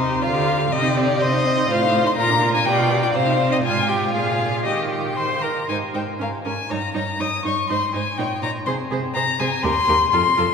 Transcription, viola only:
Already playing: D#4
0.09 G4
0.21 F4
0.33 G4
0.46 F4
0.58 G4
0.70 C4
0.82 D#4
0.95 C4
1.08 D#4
1.20 C4
1.32 D#4
1.45 C4
1.58 D#4
1.69 F4
1.81 D#4
1.94 F4
2.05 D#4
2.18 F4
2.29 D4
2.42 F4
2.54 D4
2.67 G4
2.79 F4
2.90 G4
3.02 F4
3.14 C4
3.26 D#4
3.38 C4
3.50 D#4
3.63 F4
3.88 G4
4.14 G#4
4.65 G4
5.17 C5
5.43 A#4
5.69 D#4
5.94 D#4
6.19 C#4
6.45 C#4
6.70 D#4
6.94 D#4
7.20 D#4
7.44 D#4
7.69 D#4
7.93 D#4
8.18 D#4
8.42 D#4
8.67 G#4
8.91 G#4
9.15 G#4
9.39 G#4
9.63 G4
9.88 G4
10.13 F4
10.37 F4

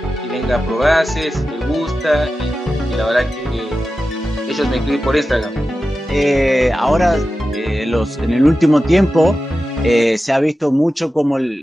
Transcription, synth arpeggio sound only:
0.16 F#5
0.30 G#4
0.43 A3
0.56 F#3
0.69 A3
0.82 G#4
1.08 A5
1.22 G#6
1.35 D3
1.48 C#4
1.61 B4
1.74 D5
1.87 C#6
2.00 B6
2.27 D5
2.40 B4
2.53 C#4
2.66 D3
2.80 C#4
2.93 B4
3.19 C#6
3.32 B6
3.45 C#3
3.58 B3
3.71 A4
3.85 C#5
3.98 B5
4.11 A6
4.37 C#5
4.51 A4
4.64 B3
4.77 C#3
4.90 B3
5.03 A4
5.30 B5
5.43 A6
5.56 D3
5.69 B3
5.82 G4
5.95 D5
6.09 B5
6.22 G6
6.48 D5
6.61 G#4
6.74 C4
6.87 F#3
7.00 C4
7.14 G#4
7.40 C6
7.53 G#6

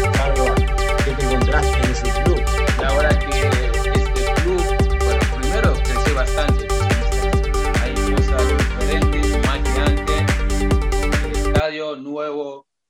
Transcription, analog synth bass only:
0.04 G2
0.25 F1
0.36 G1
0.46 G1
0.67 F1
0.78 F1
0.89 F1
1.10 G1
1.20 G1
1.31 G1
1.52 C2
1.63 C2
1.73 C2
1.94 G1
2.05 G1
2.15 G1
2.37 A1
2.47 A1
2.58 A1
2.79 A1
2.89 A1
3.00 A1
3.21 G1
3.32 G1
3.42 G2
3.63 F1
3.74 G1
3.84 G1
4.05 F1
4.16 F1
4.27 F1
4.48 G1
4.58 G1
4.69 G1
4.90 C2
5.01 C2
5.11 C2
5.32 G1
5.43 G1
5.53 G1
5.74 A1
5.85 G1
5.96 G1
6.17 F1
6.27 F1
6.38 F1
6.59 G1
6.70 G1
6.80 G2
7.01 F1
7.12 G1
7.22 G1
7.43 F1
7.54 F1
7.65 F1
7.86 G1
7.96 G1
8.07 G1
8.28 C2
8.39 C2
8.49 C2
8.70 G1
8.81 G1
8.91 G1
9.13 A1
9.23 A1
9.34 A1
9.55 A1
9.65 A1
9.76 A1
9.97 G1
10.08 G1
10.18 G2
10.39 F1
10.50 G1
10.60 G1
10.82 F1
10.92 F1
11.03 F1
11.24 G1
11.34 G1
11.45 G1

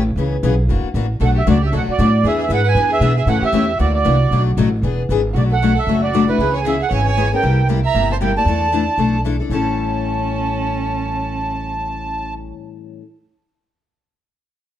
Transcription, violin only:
1.21 A4
1.36 G4
1.47 F#4
1.61 G4
1.72 A4
1.87 F#4
2.24 G#4
2.39 G#4
2.50 B4
2.64 B4
2.91 G#4
3.16 G#4
3.27 A4
3.40 G4
3.79 F#4
3.93 F#4
5.34 F#4
5.50 A4
5.74 A4
6.03 F#4
6.28 E4
6.53 C#5
6.65 G#4
6.80 G#4
6.91 C#5
7.06 C#5
7.33 A#4
7.85 E5
8.13 C5
8.24 A#4
8.38 D5
9.51 C#4

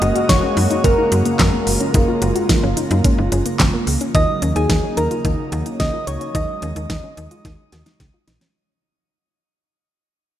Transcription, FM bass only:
0.02 F#1
0.29 F#1
0.57 F#2
0.84 F#1
1.12 F#2
1.39 F#2
1.67 F#1
1.94 F#1
2.22 F#1
2.63 F#1
2.91 F#2
3.18 F#1
3.32 F#1
3.60 F#1
3.87 C#2
4.15 D#2
4.42 D#2
4.56 D#2
4.70 D#2
4.97 D#2
5.25 D#2
5.52 D#2
5.80 C#2
6.07 C#2
6.35 D#2
6.62 D#2
6.76 D#2
6.90 D#2
7.17 D#2
7.45 D#2
7.73 D#2
8.00 C#2
8.28 A#1

